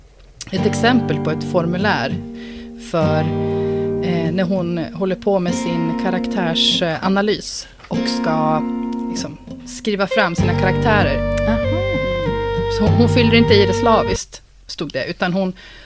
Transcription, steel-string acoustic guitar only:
0.55 G2 D3 G3 A#3
0.59 D4 G4
1.79 G2 D3 G3
2.10 G2 D3 G3
3.01 G2 D#3 G3 A#3 D#4
3.06 G4
4.25 G2 D#3 G3
4.56 G2 D#3 G3
5.48 A#3 C4 F4
5.52 A#4
6.71 A#3 C4
7.02 A#3 C4
7.94 A#3 C4 F4
7.98 A#4
9.17 A#3 C4
9.47 A#3 C4
10.38 G2 D3 G3 A#3 D4 A#4
11.00 G2 D3 G3
11.93 G2 D3 G3
12.23 G2 D3 G3
12.54 G2 D3 G3
12.86 G2 D#3 G3 A#3 D#4 A#4
13.48 G2 D#3 G3

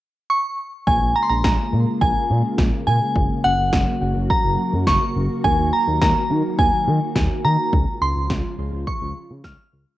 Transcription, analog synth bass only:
0.87 A#1
1.01 A#1
1.30 A#1
1.44 A#1
1.73 A#2
2.01 A#1
2.30 A#2
2.58 A#1
2.87 A#2
3.16 F#1
3.45 F#1
3.59 F#1
3.73 F#1
4.01 F#1
4.16 F#1
4.44 F#1
4.73 F#2
4.87 F#1
5.16 F#1
5.44 D#2
5.59 D#2
5.87 D#2
6.01 D#2
6.30 D#3
6.59 D#2
6.87 D#3
7.15 D#2
7.44 D#3
7.73 C#2
8.01 C#2
8.16 C#2
8.30 C#2
8.59 C#2
8.73 C#2
9.01 C#2
9.30 C#3
9.44 C#2
9.73 C#2

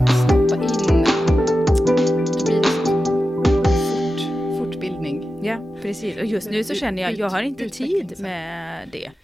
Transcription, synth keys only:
Already playing: B2 B3 D4 F#4
0.27 E3 B3 D4 G4
0.57 E3 B3 D4 A4
0.86 E3 B3 D4 G4
1.26 E3 B3 D4 G4
1.85 E3 B3 D4 G4
2.15 E3 B3 D4 G4
2.44 E3 B3 D4 G4
2.84 E3 B3 D4 G4
3.38 E3
3.42 B3
3.47 D4
3.52 G4
3.57 E3
3.62 B3
3.67 D4
3.72 G4

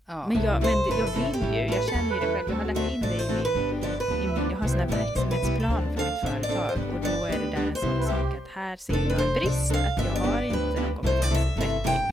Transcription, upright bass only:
0.35 C2
0.87 G1
1.41 A1
1.94 E2
2.47 D2
3.01 A1
3.55 G1
4.08 D2
4.62 C2
4.89 A1
5.15 B1
5.42 C2
5.68 D2
6.22 A1
6.75 G1
7.29 D2
7.82 C2
8.89 F1
9.43 C2
9.97 G1
10.50 D2
11.03 C2
11.56 G1

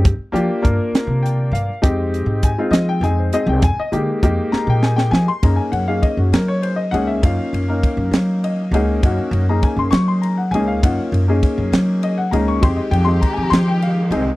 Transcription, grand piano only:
0.32 A#3 D4 F4 G4
0.62 A#3 D4 F4 A#4
1.23 G5
1.53 F5
1.82 G#3 C4 D#4 G4
2.44 G#5
2.58 G#3 C4 D#4 F4 C5
2.71 D#5
2.89 G5
3.03 G#3 C4 D#4 G#4 G#5
3.20 C5
3.33 G#3 C4 D#4 G#4 D#5
3.49 G5
3.64 G#5
3.80 D#5
3.92 G#3 A#3 D#4 G4
4.23 G#3 A#3 D#4 G4
4.52 A#5
4.70 G5
4.83 G#5
4.96 G5
5.11 G#5
5.28 C6
5.43 A#3 C#4 D#4 G#4 A#5
5.56 G#5
5.72 F#5
5.88 A#3 C#4 D#4 G#4 F5
6.02 D#5
6.19 F#4
6.33 A#4
6.48 C#5
6.62 C5
6.76 D#5
6.91 A#3 C#4 D#4 G#4 F#5
7.07 E5
7.22 A#3 C#4 D#4 F4 F5
7.68 A#3 C#4 D#4 A#4
8.44 D#5
8.73 A#3 C#4 D#4 G#4 F#5
9.03 A#3 C#4 D#4 F#4
9.49 A#3 C#4 D#4 G#4 A#5
9.63 G#5
9.79 C6
9.91 C#6
10.08 C6
10.22 A#5
10.38 F#5
10.51 A#3 C#4 D#4 G#4 G#5
10.67 F5
10.83 A#3 C#4 D#4 F4 F#5
11.28 A#3 C#4 D#4 G#4
12.04 D#5
12.18 F#5
12.31 A#3 C#4 D#4 G#4 A#5
12.48 C#6
12.61 G#3 C4 D#4 G4 C6
12.77 D#5
12.91 G5
13.05 G#3 C4 D#4 G4 C6
13.21 A#5
13.33 G#5
13.43 A#5
13.50 C6
13.68 G5
13.83 F5
14.11 G#3 C4 D#4 G#4

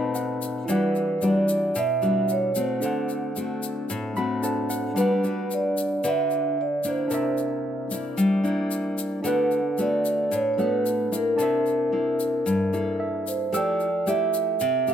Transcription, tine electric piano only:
Already playing: D#4 B4 C5 A5 B5
0.15 F#5
0.66 E4 D5
0.72 F#5
2.80 D4 A4
2.84 C5 F#5
4.17 B5
4.42 D4 A4 C5 F#5 A5
4.70 F#5
4.94 D4
4.99 B4 F#5
7.08 D4 A#4
7.12 C5 E5
9.22 D4 A4 B4
9.28 F#5
10.57 D4 A4 B4 F#5
11.37 D4 A5
11.41 C5 E5
13.00 E5
13.53 A4 E6
13.57 G5

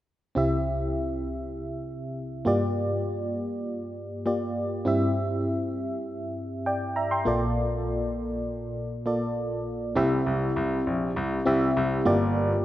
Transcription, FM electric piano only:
0.35 C2 C3 C4 E4 G4 E5
2.45 G2 A#3 F4 G4 D5
4.26 A#3 F4 G4 D5
4.85 G2 C4 E4 G4 E5
6.66 D5 G5
6.96 E5 A#5
7.11 G5 C6
7.25 A#1 A#2 A#3 F4 A4 D5
9.06 A#3 F4 A4 D5
9.96 C3 C4 E4 G4 E5
11.46 C4 E4 G4 E5
12.05 G2 A#3 F4 G4 D5

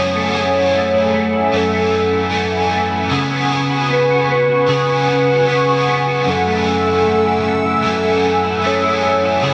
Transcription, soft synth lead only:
Already playing: C#5
1.56 A4
3.92 B4
4.31 B4
5.51 B4
6.30 A4
7.87 A4
8.66 C#5
9.45 C#5

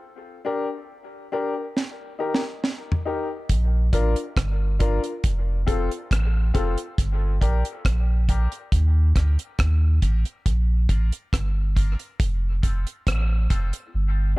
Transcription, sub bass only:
3.50 A#1
3.94 A1
4.37 G1
5.24 F1
5.68 F1
6.11 A1
6.55 F1
6.99 G1
7.42 A#1
7.85 A#1
8.72 D#2
9.16 D2
9.59 D#2
10.03 A1
10.46 A#1
10.90 A1
11.33 G1
12.20 F1
12.64 F1
13.07 A1
13.51 F1
13.94 G1

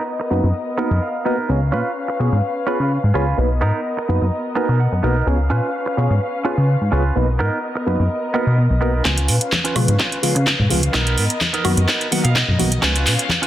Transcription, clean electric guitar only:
0.20 muted clean electric guitar stroke
0.31 muted clean electric guitar stroke
0.78 B3 D#4 A#4 F#5
1.02 F5
1.25 B3 D#4 A#4 D#5
1.72 C#4 F4 B4
2.08 muted clean electric guitar stroke
2.19 muted clean electric guitar stroke
2.67 C#4 F4 B4
3.14 C#4 F4 B4
3.61 B3 D#4 A#4
3.97 muted clean electric guitar stroke
4.08 muted clean electric guitar stroke
4.55 B3 D#4 A#4 G#5
4.80 F#5
5.03 B3 D#4 A#4
5.50 C#4 F4 B4
5.86 muted clean electric guitar stroke
5.97 muted clean electric guitar stroke
6.45 C#4 F4 B4
6.92 C#4 F4 B4
7.39 B3 D#4 A#4
7.75 muted clean electric guitar stroke
7.87 muted clean electric guitar stroke
8.34 B3 D#4 A#4
8.81 B3 D#4 A#4
9.05 C#4 F4
9.64 C#4 F4 B4
9.99 C#4 F4 B4
10.35 muted clean electric guitar stroke
10.46 muted clean electric guitar stroke
10.93 B3 D#4 A#4
11.53 B3 D#4 A#4
11.88 B3 D#4 A#4
12.12 F#5
12.24 F5, muted clean electric guitar stroke
12.35 D#5, muted clean electric guitar stroke
12.82 C#4 F4 B4
13.42 C#4 F4

